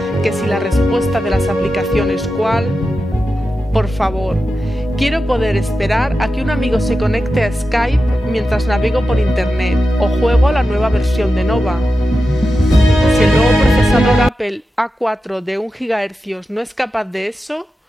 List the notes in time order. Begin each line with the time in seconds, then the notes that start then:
Already playing: C#4 F#4 G#4 A#4 C#5
0.12 F#1 F#2 A#3 C#4 G#4
0.27 F#2 A#3 C#4
0.42 F#1 F#2 A#3 C#4 A#4
0.57 F#2 A#3 C#4
0.72 F#1 F#2 A#3 C#4 A#4 C#5, taiko
0.87 F#2 A#3 C#4
1.02 F#1 F#2 A#3 C#4
1.32 F#1 F#2 A#3 C#4, taiko
1.47 F#2 A#3 C#4
1.62 F#1 F#2 A#3 C#4 G#4
1.77 F#2 A#3 C#4
1.92 F#1 F#2 A#3 C#4, taiko
2.06 F#2 A#3 C#4
2.22 F#1 F#2 A#3 C#4
2.37 F#2 A#3 C#4
2.52 F#1 F#2 A#3 C#4, taiko low-mid
2.66 F#2 A#3 C#4, taiko mid
2.81 F#1 F#2 A#3 C#4, taiko mid
2.97 F#2 A#3 C#4, taiko low
3.11 G#1 G#2 B3 D#4 F#4 G#4 B4 D#5 F#5, taiko
3.26 G#2 B3 G#4
3.41 G#1 G#2 B3 D#4
3.57 G#2 B3 G#4
3.71 G#1 G#2 B3 G#4
4.01 G#1 G#2 B3 D#4, taiko
4.16 G#2 B3 G#4
4.31 G#1 G#2 B3 G#4
4.46 G#2 B3 G#4
4.61 G#1 G#2 B3 D#4
4.76 G#2 B3 G#4
4.91 G#1 G#2 B3 G#4
5.36 G#2 B3 G#4
5.51 G#1 G#2 B3 G#4
5.66 G#2 B3 G#4
5.81 G#1 G#2 B3 D#4
5.96 G#2 B3 G#4
6.11 G#1 G#2 B3 G#4
6.41 G#1 G#2 B3 D#4
6.57 G#2 B3 G#4
6.71 G#1 G#2 B3 G#4
6.87 G#2 B3 G#4
7.01 G#1 G#2 B3 D#4
7.17 G#2 B3 G#4
7.32 G#1 G#2 B3 G#4
7.77 G#2 B3 G#4
7.92 B1 B2 B3 D#4 F#4 B4 D#5, taiko
8.07 B2 B3 F#4
8.21 B1 B2 B3 D#4 D#5
8.36 B2 B3 F#4
8.52 B1 B2 B3 F#4
8.82 B1 B2 B3 D#4
8.97 B2 B3 F#4
9.12 B1 B2 B3 F#4 C#5
9.27 B2 B3 F#4
9.41 B1 B2 B3 D#4
9.57 B2 B3 F#4
9.71 B1 B2 B3 F#4
10.03 D#5
10.17 B2 B3 F#4
10.32 B1 B2 B3 F#4, taiko, cymbal swell
10.47 B2 B3 F#4
10.62 B1 B2 B3 D#4
10.77 B2 B3 F#4
10.92 B1 B2 B3 F#4, taiko
11.22 B1 B2 B3 D#4
11.37 B2 B3 F#4
11.52 B1 B2 B3 F#4
11.67 B2 B3 F#4
11.82 B1 B2 B3 D#4
11.98 B2 B3 F#4
12.12 B1 B2 B3 F#4, taiko high
12.28 taiko mid
12.43 taiko high
12.58 B2 B3 F#4, taiko low
12.72 G#1 G#3 D#4 G#4 B4 D#5 G#5, taiko, sub drop
12.87 G#1 A#4
13.02 G#1 B4 C#5
13.17 G#1 B4, taiko
13.32 G#1 A#4, taiko mid
13.47 G#1 B4
13.62 G#1 G#4 B4, taiko
13.78 G#1 A#4
13.92 G#1 B3 B4
14.07 G#1 A#4
14.22 G#1 B4